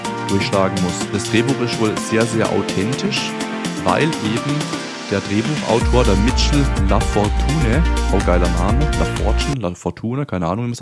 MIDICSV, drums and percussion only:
0, 0, Header, 1, 2, 480
1, 0, Start_track
1, 0, Key_signature, -2, "major"
1, 0, Tempo, 480000
1, 48, Time_signature, 4, 2, 24, 8
1, 9535, End_track
2, 0, Start_track
2, 0, Title_t, "Drums"
2, 46, Note_on_c, 9, 82, 78
2, 47, Note_on_c, 9, 38, 59
2, 47, Note_on_c, 9, 42, 80
2, 55, Note_on_c, 9, 69, 41
2, 147, Note_off_c, 9, 38, 0
2, 147, Note_off_c, 9, 42, 0
2, 147, Note_off_c, 9, 82, 0
2, 155, Note_off_c, 9, 69, 0
2, 163, Note_on_c, 9, 38, 45
2, 263, Note_off_c, 9, 38, 0
2, 287, Note_on_c, 9, 46, 109
2, 287, Note_on_c, 9, 82, 65
2, 295, Note_on_c, 9, 69, 77
2, 387, Note_off_c, 9, 46, 0
2, 387, Note_off_c, 9, 82, 0
2, 395, Note_off_c, 9, 69, 0
2, 408, Note_on_c, 9, 42, 51
2, 408, Note_on_c, 9, 47, 94
2, 408, Note_on_c, 9, 63, 91
2, 416, Note_on_c, 9, 69, 31
2, 508, Note_off_c, 9, 42, 0
2, 508, Note_off_c, 9, 47, 0
2, 508, Note_off_c, 9, 63, 0
2, 516, Note_off_c, 9, 69, 0
2, 523, Note_on_c, 9, 82, 100
2, 526, Note_on_c, 9, 38, 115
2, 527, Note_off_c, 9, 38, 0
2, 527, Note_on_c, 9, 38, 64
2, 527, Note_on_c, 9, 42, 80
2, 535, Note_on_c, 9, 69, 44
2, 623, Note_off_c, 9, 82, 0
2, 627, Note_off_c, 9, 38, 0
2, 627, Note_off_c, 9, 42, 0
2, 635, Note_off_c, 9, 69, 0
2, 766, Note_on_c, 9, 60, 70
2, 768, Note_on_c, 9, 46, 102
2, 769, Note_on_c, 9, 82, 66
2, 775, Note_on_c, 9, 69, 72
2, 866, Note_off_c, 9, 60, 0
2, 868, Note_off_c, 9, 46, 0
2, 869, Note_off_c, 9, 82, 0
2, 875, Note_off_c, 9, 69, 0
2, 886, Note_on_c, 9, 42, 42
2, 888, Note_on_c, 9, 46, 64
2, 896, Note_on_c, 9, 69, 32
2, 986, Note_off_c, 9, 42, 0
2, 988, Note_off_c, 9, 46, 0
2, 996, Note_off_c, 9, 69, 0
2, 1007, Note_on_c, 9, 38, 66
2, 1007, Note_on_c, 9, 42, 80
2, 1007, Note_on_c, 9, 82, 82
2, 1015, Note_on_c, 9, 69, 44
2, 1107, Note_off_c, 9, 38, 0
2, 1107, Note_off_c, 9, 42, 0
2, 1107, Note_off_c, 9, 82, 0
2, 1115, Note_off_c, 9, 69, 0
2, 1128, Note_on_c, 9, 63, 67
2, 1134, Note_on_c, 9, 38, 58
2, 1228, Note_off_c, 9, 63, 0
2, 1235, Note_off_c, 9, 38, 0
2, 1246, Note_on_c, 9, 82, 73
2, 1247, Note_on_c, 9, 46, 110
2, 1255, Note_on_c, 9, 69, 79
2, 1346, Note_off_c, 9, 82, 0
2, 1347, Note_off_c, 9, 46, 0
2, 1355, Note_off_c, 9, 69, 0
2, 1360, Note_on_c, 9, 38, 43
2, 1368, Note_on_c, 9, 42, 51
2, 1376, Note_on_c, 9, 69, 32
2, 1460, Note_off_c, 9, 38, 0
2, 1468, Note_off_c, 9, 42, 0
2, 1476, Note_off_c, 9, 69, 0
2, 1478, Note_on_c, 9, 82, 88
2, 1485, Note_on_c, 9, 38, 110
2, 1487, Note_off_c, 9, 38, 0
2, 1487, Note_on_c, 9, 38, 70
2, 1487, Note_on_c, 9, 42, 77
2, 1494, Note_on_c, 9, 69, 43
2, 1578, Note_off_c, 9, 82, 0
2, 1587, Note_off_c, 9, 38, 0
2, 1587, Note_off_c, 9, 42, 0
2, 1594, Note_off_c, 9, 69, 0
2, 1722, Note_on_c, 9, 82, 84
2, 1726, Note_on_c, 9, 38, 99
2, 1727, Note_on_c, 9, 46, 105
2, 1727, Note_on_c, 9, 47, 82
2, 1727, Note_on_c, 9, 63, 91
2, 1735, Note_on_c, 9, 69, 67
2, 1822, Note_off_c, 9, 82, 0
2, 1826, Note_off_c, 9, 38, 0
2, 1827, Note_off_c, 9, 46, 0
2, 1827, Note_off_c, 9, 47, 0
2, 1827, Note_off_c, 9, 63, 0
2, 1835, Note_off_c, 9, 69, 0
2, 1849, Note_on_c, 9, 42, 52
2, 1856, Note_on_c, 9, 69, 34
2, 1949, Note_off_c, 9, 42, 0
2, 1956, Note_off_c, 9, 69, 0
2, 1967, Note_on_c, 9, 38, 73
2, 1967, Note_on_c, 9, 42, 75
2, 1968, Note_on_c, 9, 82, 78
2, 1975, Note_on_c, 9, 69, 44
2, 2067, Note_off_c, 9, 38, 0
2, 2067, Note_off_c, 9, 42, 0
2, 2068, Note_off_c, 9, 82, 0
2, 2075, Note_off_c, 9, 69, 0
2, 2089, Note_on_c, 9, 38, 48
2, 2189, Note_off_c, 9, 38, 0
2, 2207, Note_on_c, 9, 38, 80
2, 2207, Note_on_c, 9, 46, 120
2, 2209, Note_on_c, 9, 82, 67
2, 2215, Note_on_c, 9, 69, 78
2, 2307, Note_off_c, 9, 38, 0
2, 2307, Note_off_c, 9, 46, 0
2, 2309, Note_off_c, 9, 82, 0
2, 2315, Note_off_c, 9, 69, 0
2, 2328, Note_on_c, 9, 42, 49
2, 2328, Note_on_c, 9, 47, 94
2, 2328, Note_on_c, 9, 63, 88
2, 2335, Note_on_c, 9, 69, 31
2, 2428, Note_off_c, 9, 42, 0
2, 2428, Note_off_c, 9, 47, 0
2, 2428, Note_off_c, 9, 63, 0
2, 2435, Note_off_c, 9, 69, 0
2, 2447, Note_on_c, 9, 38, 81
2, 2447, Note_on_c, 9, 42, 78
2, 2447, Note_on_c, 9, 60, 59
2, 2451, Note_off_c, 9, 38, 0
2, 2451, Note_on_c, 9, 38, 108
2, 2453, Note_on_c, 9, 82, 98
2, 2454, Note_on_c, 9, 69, 44
2, 2547, Note_off_c, 9, 42, 0
2, 2547, Note_off_c, 9, 60, 0
2, 2551, Note_off_c, 9, 38, 0
2, 2553, Note_off_c, 9, 82, 0
2, 2554, Note_off_c, 9, 69, 0
2, 2686, Note_on_c, 9, 38, 82
2, 2686, Note_on_c, 9, 46, 109
2, 2687, Note_on_c, 9, 60, 68
2, 2688, Note_on_c, 9, 82, 69
2, 2694, Note_on_c, 9, 69, 75
2, 2786, Note_off_c, 9, 38, 0
2, 2786, Note_off_c, 9, 46, 0
2, 2787, Note_off_c, 9, 60, 0
2, 2788, Note_off_c, 9, 82, 0
2, 2794, Note_off_c, 9, 69, 0
2, 2808, Note_on_c, 9, 42, 52
2, 2816, Note_on_c, 9, 69, 31
2, 2908, Note_off_c, 9, 42, 0
2, 2916, Note_off_c, 9, 69, 0
2, 2926, Note_on_c, 9, 38, 82
2, 2926, Note_on_c, 9, 42, 80
2, 2933, Note_on_c, 9, 69, 43
2, 2933, Note_on_c, 9, 82, 88
2, 3026, Note_off_c, 9, 38, 0
2, 3026, Note_off_c, 9, 42, 0
2, 3033, Note_off_c, 9, 69, 0
2, 3033, Note_off_c, 9, 82, 0
2, 3049, Note_on_c, 9, 47, 86
2, 3049, Note_on_c, 9, 63, 66
2, 3149, Note_off_c, 9, 47, 0
2, 3149, Note_off_c, 9, 63, 0
2, 3166, Note_on_c, 9, 38, 88
2, 3166, Note_on_c, 9, 46, 109
2, 3167, Note_on_c, 9, 82, 76
2, 3173, Note_on_c, 9, 69, 79
2, 3266, Note_off_c, 9, 38, 0
2, 3266, Note_off_c, 9, 46, 0
2, 3267, Note_off_c, 9, 82, 0
2, 3273, Note_off_c, 9, 69, 0
2, 3287, Note_on_c, 9, 42, 51
2, 3295, Note_on_c, 9, 69, 33
2, 3387, Note_off_c, 9, 42, 0
2, 3395, Note_off_c, 9, 69, 0
2, 3404, Note_on_c, 9, 82, 84
2, 3407, Note_on_c, 9, 38, 86
2, 3407, Note_on_c, 9, 42, 78
2, 3409, Note_off_c, 9, 38, 0
2, 3409, Note_on_c, 9, 38, 117
2, 3414, Note_on_c, 9, 69, 43
2, 3504, Note_off_c, 9, 82, 0
2, 3507, Note_off_c, 9, 42, 0
2, 3509, Note_off_c, 9, 38, 0
2, 3514, Note_off_c, 9, 69, 0
2, 3647, Note_on_c, 9, 38, 86
2, 3647, Note_on_c, 9, 46, 110
2, 3647, Note_on_c, 9, 60, 66
2, 3647, Note_on_c, 9, 63, 86
2, 3652, Note_on_c, 9, 82, 63
2, 3654, Note_on_c, 9, 69, 70
2, 3747, Note_off_c, 9, 38, 0
2, 3747, Note_off_c, 9, 46, 0
2, 3747, Note_off_c, 9, 60, 0
2, 3747, Note_off_c, 9, 63, 0
2, 3752, Note_off_c, 9, 82, 0
2, 3754, Note_off_c, 9, 69, 0
2, 3767, Note_on_c, 9, 42, 51
2, 3775, Note_on_c, 9, 69, 33
2, 3867, Note_off_c, 9, 42, 0
2, 3875, Note_off_c, 9, 69, 0
2, 3879, Note_on_c, 9, 38, 104
2, 3884, Note_on_c, 9, 82, 82
2, 3886, Note_off_c, 9, 38, 0
2, 3886, Note_on_c, 9, 38, 94
2, 3886, Note_on_c, 9, 42, 77
2, 3894, Note_on_c, 9, 69, 43
2, 3984, Note_off_c, 9, 82, 0
2, 3986, Note_off_c, 9, 38, 0
2, 3986, Note_off_c, 9, 42, 0
2, 3994, Note_off_c, 9, 69, 0
2, 4007, Note_on_c, 9, 38, 81
2, 4007, Note_on_c, 9, 42, 36
2, 4107, Note_off_c, 9, 38, 0
2, 4107, Note_off_c, 9, 42, 0
2, 4126, Note_on_c, 9, 38, 97
2, 4126, Note_on_c, 9, 46, 114
2, 4126, Note_on_c, 9, 82, 63
2, 4134, Note_on_c, 9, 69, 81
2, 4226, Note_off_c, 9, 38, 0
2, 4226, Note_off_c, 9, 46, 0
2, 4226, Note_off_c, 9, 82, 0
2, 4234, Note_off_c, 9, 69, 0
2, 4248, Note_on_c, 9, 38, 83
2, 4248, Note_on_c, 9, 42, 49
2, 4248, Note_on_c, 9, 47, 91
2, 4248, Note_on_c, 9, 63, 90
2, 4256, Note_on_c, 9, 69, 33
2, 4348, Note_off_c, 9, 38, 0
2, 4348, Note_off_c, 9, 42, 0
2, 4348, Note_off_c, 9, 47, 0
2, 4348, Note_off_c, 9, 63, 0
2, 4356, Note_off_c, 9, 69, 0
2, 4367, Note_on_c, 9, 82, 91
2, 4368, Note_on_c, 9, 38, 118
2, 4368, Note_on_c, 9, 42, 79
2, 4375, Note_on_c, 9, 69, 44
2, 4467, Note_off_c, 9, 42, 0
2, 4467, Note_off_c, 9, 82, 0
2, 4468, Note_off_c, 9, 38, 0
2, 4475, Note_off_c, 9, 69, 0
2, 4488, Note_on_c, 9, 38, 86
2, 4496, Note_on_c, 9, 69, 30
2, 4588, Note_off_c, 9, 38, 0
2, 4596, Note_off_c, 9, 69, 0
2, 4606, Note_on_c, 9, 38, 100
2, 4606, Note_on_c, 9, 46, 106
2, 4607, Note_on_c, 9, 60, 68
2, 4607, Note_on_c, 9, 82, 63
2, 4614, Note_on_c, 9, 69, 79
2, 4615, Note_off_c, 9, 38, 0
2, 4615, Note_on_c, 9, 38, 90
2, 4668, Note_off_c, 9, 82, 0
2, 4668, Note_on_c, 9, 82, 69
2, 4677, Note_off_c, 9, 38, 0
2, 4677, Note_on_c, 9, 38, 93
2, 4706, Note_off_c, 9, 46, 0
2, 4707, Note_off_c, 9, 60, 0
2, 4714, Note_off_c, 9, 69, 0
2, 4724, Note_off_c, 9, 38, 0
2, 4724, Note_on_c, 9, 38, 92
2, 4727, Note_off_c, 9, 82, 0
2, 4727, Note_on_c, 9, 82, 74
2, 4728, Note_off_c, 9, 38, 0
2, 4728, Note_on_c, 9, 38, 89
2, 4728, Note_on_c, 9, 46, 65
2, 4736, Note_on_c, 9, 69, 34
2, 4781, Note_off_c, 9, 38, 0
2, 4781, Note_on_c, 9, 38, 87
2, 4786, Note_off_c, 9, 82, 0
2, 4786, Note_on_c, 9, 82, 62
2, 4828, Note_off_c, 9, 46, 0
2, 4836, Note_off_c, 9, 69, 0
2, 4881, Note_off_c, 9, 38, 0
2, 4886, Note_off_c, 9, 82, 0
2, 5448, Note_on_c, 9, 38, 55
2, 5548, Note_off_c, 9, 38, 0
2, 5567, Note_on_c, 9, 38, 76
2, 5667, Note_off_c, 9, 38, 0
2, 5688, Note_on_c, 9, 38, 83
2, 5788, Note_off_c, 9, 38, 0
2, 5803, Note_on_c, 9, 82, 88
2, 5807, Note_on_c, 9, 36, 118
2, 5808, Note_on_c, 9, 42, 70
2, 5808, Note_on_c, 9, 49, 107
2, 5816, Note_on_c, 9, 69, 46
2, 5903, Note_off_c, 9, 82, 0
2, 5907, Note_off_c, 9, 36, 0
2, 5908, Note_off_c, 9, 42, 0
2, 5908, Note_off_c, 9, 49, 0
2, 5916, Note_off_c, 9, 69, 0
2, 5920, Note_on_c, 9, 38, 43
2, 5929, Note_on_c, 9, 42, 42
2, 6020, Note_off_c, 9, 38, 0
2, 6029, Note_off_c, 9, 42, 0
2, 6040, Note_on_c, 9, 82, 70
2, 6047, Note_on_c, 9, 46, 115
2, 6055, Note_on_c, 9, 69, 81
2, 6140, Note_off_c, 9, 82, 0
2, 6147, Note_off_c, 9, 46, 0
2, 6155, Note_off_c, 9, 69, 0
2, 6169, Note_on_c, 9, 42, 41
2, 6169, Note_on_c, 9, 63, 97
2, 6176, Note_on_c, 9, 69, 33
2, 6269, Note_off_c, 9, 42, 0
2, 6269, Note_off_c, 9, 63, 0
2, 6276, Note_off_c, 9, 69, 0
2, 6278, Note_on_c, 9, 38, 127
2, 6288, Note_on_c, 9, 36, 116
2, 6288, Note_on_c, 9, 42, 73
2, 6288, Note_on_c, 9, 82, 98
2, 6289, Note_on_c, 9, 60, 60
2, 6290, Note_on_c, 9, 39, 124
2, 6296, Note_on_c, 9, 69, 48
2, 6378, Note_off_c, 9, 38, 0
2, 6387, Note_off_c, 9, 36, 0
2, 6388, Note_off_c, 9, 42, 0
2, 6388, Note_off_c, 9, 82, 0
2, 6389, Note_off_c, 9, 60, 0
2, 6390, Note_off_c, 9, 39, 0
2, 6396, Note_off_c, 9, 69, 0
2, 6409, Note_on_c, 9, 42, 41
2, 6509, Note_off_c, 9, 42, 0
2, 6528, Note_on_c, 9, 46, 106
2, 6528, Note_on_c, 9, 60, 73
2, 6532, Note_on_c, 9, 82, 70
2, 6536, Note_on_c, 9, 69, 80
2, 6628, Note_off_c, 9, 46, 0
2, 6628, Note_off_c, 9, 60, 0
2, 6632, Note_off_c, 9, 82, 0
2, 6636, Note_off_c, 9, 69, 0
2, 6649, Note_on_c, 9, 42, 41
2, 6656, Note_on_c, 9, 69, 33
2, 6749, Note_off_c, 9, 42, 0
2, 6756, Note_off_c, 9, 69, 0
2, 6760, Note_on_c, 9, 82, 87
2, 6767, Note_on_c, 9, 36, 125
2, 6768, Note_on_c, 9, 42, 67
2, 6769, Note_on_c, 9, 47, 93
2, 6776, Note_on_c, 9, 69, 46
2, 6860, Note_off_c, 9, 82, 0
2, 6867, Note_off_c, 9, 36, 0
2, 6868, Note_off_c, 9, 42, 0
2, 6869, Note_off_c, 9, 47, 0
2, 6876, Note_off_c, 9, 69, 0
2, 6890, Note_on_c, 9, 42, 42
2, 6890, Note_on_c, 9, 63, 73
2, 6990, Note_off_c, 9, 42, 0
2, 6990, Note_off_c, 9, 63, 0
2, 7007, Note_on_c, 9, 36, 59
2, 7008, Note_on_c, 9, 46, 107
2, 7008, Note_on_c, 9, 82, 69
2, 7016, Note_on_c, 9, 69, 85
2, 7107, Note_off_c, 9, 36, 0
2, 7108, Note_off_c, 9, 46, 0
2, 7108, Note_off_c, 9, 82, 0
2, 7116, Note_off_c, 9, 69, 0
2, 7130, Note_on_c, 9, 42, 42
2, 7137, Note_on_c, 9, 69, 34
2, 7230, Note_off_c, 9, 42, 0
2, 7237, Note_off_c, 9, 69, 0
2, 7245, Note_on_c, 9, 38, 121
2, 7247, Note_on_c, 9, 36, 113
2, 7249, Note_on_c, 9, 42, 72
2, 7250, Note_on_c, 9, 39, 126
2, 7251, Note_on_c, 9, 82, 99
2, 7256, Note_on_c, 9, 69, 46
2, 7345, Note_off_c, 9, 38, 0
2, 7347, Note_off_c, 9, 36, 0
2, 7349, Note_off_c, 9, 42, 0
2, 7350, Note_off_c, 9, 39, 0
2, 7351, Note_off_c, 9, 82, 0
2, 7356, Note_off_c, 9, 69, 0
2, 7369, Note_on_c, 9, 42, 44
2, 7469, Note_off_c, 9, 42, 0
2, 7489, Note_on_c, 9, 46, 99
2, 7490, Note_on_c, 9, 60, 71
2, 7490, Note_on_c, 9, 63, 94
2, 7492, Note_on_c, 9, 82, 71
2, 7497, Note_on_c, 9, 69, 75
2, 7589, Note_off_c, 9, 46, 0
2, 7589, Note_off_c, 9, 60, 0
2, 7589, Note_off_c, 9, 63, 0
2, 7592, Note_off_c, 9, 82, 0
2, 7597, Note_off_c, 9, 69, 0
2, 7609, Note_on_c, 9, 38, 41
2, 7610, Note_on_c, 9, 42, 41
2, 7617, Note_on_c, 9, 69, 34
2, 7709, Note_off_c, 9, 38, 0
2, 7710, Note_off_c, 9, 42, 0
2, 7717, Note_off_c, 9, 69, 0
2, 7728, Note_on_c, 9, 36, 126
2, 7729, Note_on_c, 9, 42, 68
2, 7731, Note_on_c, 9, 82, 85
2, 7736, Note_on_c, 9, 69, 43
2, 7828, Note_off_c, 9, 36, 0
2, 7829, Note_off_c, 9, 42, 0
2, 7831, Note_off_c, 9, 82, 0
2, 7836, Note_off_c, 9, 69, 0
2, 7845, Note_on_c, 9, 38, 53
2, 7849, Note_on_c, 9, 42, 41
2, 7945, Note_off_c, 9, 38, 0
2, 7949, Note_off_c, 9, 42, 0
2, 7963, Note_on_c, 9, 82, 62
2, 7968, Note_on_c, 9, 46, 112
2, 7976, Note_on_c, 9, 69, 79
2, 8063, Note_off_c, 9, 82, 0
2, 8068, Note_off_c, 9, 46, 0
2, 8076, Note_off_c, 9, 69, 0
2, 8089, Note_on_c, 9, 42, 42
2, 8089, Note_on_c, 9, 63, 93
2, 8096, Note_on_c, 9, 69, 33
2, 8189, Note_off_c, 9, 42, 0
2, 8189, Note_off_c, 9, 63, 0
2, 8196, Note_off_c, 9, 69, 0
2, 8201, Note_on_c, 9, 82, 99
2, 8205, Note_on_c, 9, 38, 123
2, 8208, Note_on_c, 9, 36, 123
2, 8208, Note_on_c, 9, 42, 69
2, 8209, Note_on_c, 9, 39, 127
2, 8216, Note_on_c, 9, 69, 46
2, 8301, Note_off_c, 9, 82, 0
2, 8305, Note_off_c, 9, 38, 0
2, 8308, Note_off_c, 9, 36, 0
2, 8308, Note_off_c, 9, 42, 0
2, 8309, Note_off_c, 9, 39, 0
2, 8316, Note_off_c, 9, 69, 0
2, 8329, Note_on_c, 9, 42, 40
2, 8429, Note_off_c, 9, 42, 0
2, 8448, Note_on_c, 9, 46, 115
2, 8448, Note_on_c, 9, 60, 72
2, 8453, Note_on_c, 9, 82, 67
2, 8455, Note_on_c, 9, 69, 75
2, 8548, Note_off_c, 9, 46, 0
2, 8548, Note_off_c, 9, 60, 0
2, 8553, Note_off_c, 9, 82, 0
2, 8555, Note_off_c, 9, 69, 0
2, 8569, Note_on_c, 9, 42, 42
2, 8572, Note_off_c, 9, 42, 0
2, 8572, Note_on_c, 9, 42, 47
2, 8577, Note_on_c, 9, 69, 33
2, 8672, Note_off_c, 9, 42, 0
2, 8677, Note_off_c, 9, 69, 0
2, 8688, Note_on_c, 9, 36, 127
2, 8688, Note_on_c, 9, 42, 65
2, 8689, Note_on_c, 9, 82, 83
2, 8696, Note_on_c, 9, 69, 45
2, 8788, Note_off_c, 9, 36, 0
2, 8788, Note_off_c, 9, 42, 0
2, 8789, Note_off_c, 9, 82, 0
2, 8796, Note_off_c, 9, 69, 0
2, 8808, Note_on_c, 9, 38, 67
2, 8810, Note_on_c, 9, 42, 41
2, 8810, Note_on_c, 9, 47, 102
2, 8810, Note_on_c, 9, 63, 71
2, 8908, Note_off_c, 9, 38, 0
2, 8910, Note_off_c, 9, 42, 0
2, 8910, Note_off_c, 9, 47, 0
2, 8910, Note_off_c, 9, 63, 0
2, 8928, Note_on_c, 9, 36, 63
2, 8929, Note_on_c, 9, 46, 111
2, 8929, Note_on_c, 9, 82, 76
2, 8936, Note_on_c, 9, 69, 80
2, 9028, Note_off_c, 9, 36, 0
2, 9029, Note_off_c, 9, 46, 0
2, 9029, Note_off_c, 9, 82, 0
2, 9036, Note_off_c, 9, 69, 0
2, 9050, Note_on_c, 9, 42, 40
2, 9056, Note_on_c, 9, 38, 45
2, 9057, Note_on_c, 9, 69, 34
2, 9150, Note_off_c, 9, 42, 0
2, 9156, Note_off_c, 9, 38, 0
2, 9157, Note_off_c, 9, 69, 0
2, 9168, Note_on_c, 9, 36, 121
2, 9168, Note_on_c, 9, 42, 69
2, 9169, Note_on_c, 9, 38, 127
2, 9169, Note_on_c, 9, 82, 92
2, 9170, Note_on_c, 9, 39, 125
2, 9176, Note_on_c, 9, 69, 44
2, 9268, Note_off_c, 9, 36, 0
2, 9268, Note_off_c, 9, 42, 0
2, 9269, Note_off_c, 9, 38, 0
2, 9269, Note_off_c, 9, 82, 0
2, 9270, Note_off_c, 9, 39, 0
2, 9276, Note_off_c, 9, 69, 0
2, 9289, Note_on_c, 9, 42, 41
2, 9389, Note_off_c, 9, 42, 0
2, 9408, Note_on_c, 9, 46, 105
2, 9408, Note_on_c, 9, 63, 92
2, 9410, Note_off_c, 9, 46, 0
2, 9410, Note_on_c, 9, 46, 84
2, 9415, Note_on_c, 9, 69, 72
2, 9508, Note_off_c, 9, 63, 0
2, 9510, Note_off_c, 9, 46, 0
2, 9515, Note_off_c, 9, 69, 0
2, 9535, End_track
0, 0, End_of_file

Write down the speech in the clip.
durchschlagen muss. Das Drehbuch ist wohl sehr, sehr authentisch, weil eben der Drehbuchautor, der Mitchell LaFortune, auch geiler Name, LaFortune, LaFortune, keine Ahnung, wie man es